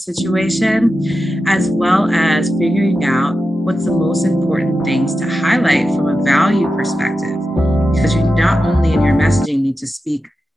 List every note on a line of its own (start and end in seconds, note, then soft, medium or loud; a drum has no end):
0.18 1.56 D3 medium
0.18 1.48 F3 medium
0.18 1.56 F3 medium
0.18 1.48 G3 medium
0.18 1.49 C4 medium
0.18 1.49 E4 medium
0.18 1.56 E5 medium
0.18 1.56 G5 medium
0.18 5.69 C6 medium
0.18 closed hi-hat medium
0.43 closed hi-hat soft
0.65 closed hi-hat medium
0.89 closed hi-hat soft
1.11 clap loud
1.35 closed hi-hat soft
1.56 3.78 F3 medium
1.56 3.79 A3 medium
1.56 3.79 C4 medium
1.56 3.80 D4 medium
1.56 3.87 G4 medium
1.56 3.86 F5 medium
1.56 3.87 A5 medium
1.56 closed hi-hat medium
1.82 closed hi-hat soft
2.04 closed hi-hat medium
2.28 closed hi-hat soft
2.50 closed hi-hat medium
2.74 closed hi-hat soft
2.96 clap loud
2.96 closed hi-hat medium
3.20 closed hi-hat soft
3.42 closed hi-hat medium
3.66 closed hi-hat soft
3.87 5.71 D3 medium
3.87 5.63 F3 medium
3.87 5.71 F3 medium
3.87 5.64 G3 medium
3.87 5.64 C4 medium
3.87 5.64 E4 medium
3.87 7.54 E5 medium
3.87 5.72 G5 medium
3.87 closed hi-hat medium
4.12 closed hi-hat soft
4.35 closed hi-hat medium
4.59 closed hi-hat soft
4.81 clap loud
4.81 closed hi-hat medium
5.04 closed hi-hat soft
5.27 closed hi-hat medium
5.51 closed hi-hat soft
5.72 7.48 E3 medium
5.72 7.48 G3 medium
5.72 7.49 B3 medium
5.72 7.49 D4 medium
5.72 7.56 G4 medium
5.72 7.56 B5 medium
5.72 9.47 C6 medium
5.72 closed hi-hat medium
5.97 closed hi-hat soft
6.19 closed hi-hat medium
6.43 closed hi-hat soft
6.65 clap loud
6.65 closed hi-hat medium
6.89 closed hi-hat soft
7.11 closed hi-hat medium
7.35 closed hi-hat soft
7.56 8.04 D2 medium
7.56 8.86 F3 medium
7.56 8.95 F3 medium
7.56 8.87 G3 medium
7.56 8.87 C4 medium
7.56 8.95 E5 medium
7.56 8.88 E5 medium
7.56 9.47 G5 medium
7.56 closed hi-hat medium
7.81 closed hi-hat soft
8.03 8.62 A1 medium
8.03 8.27 C4 medium
8.03 8.27 E4 medium
8.03 8.27 F4 medium
8.03 8.27 G4 medium
8.03 closed hi-hat medium
8.27 closed hi-hat soft
8.49 clap loud
8.49 closed hi-hat medium
8.73 8.89 D2 medium
8.73 closed hi-hat soft
8.94 9.12 G1 medium
8.94 9.47 F3 medium
8.94 9.47 A3 medium
8.94 9.47 C4 medium
8.94 9.47 D4 medium
8.94 9.47 F4 medium
8.94 9.47 A4 medium
8.94 9.47 F5 medium
8.94 closed hi-hat medium
9.19 9.35 G1 loud
9.19 closed hi-hat soft
9.42 closed hi-hat medium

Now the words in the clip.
situation as well as figuring out what's the most important things to highlight from a value perspective. Because you not only in your messaging need to speak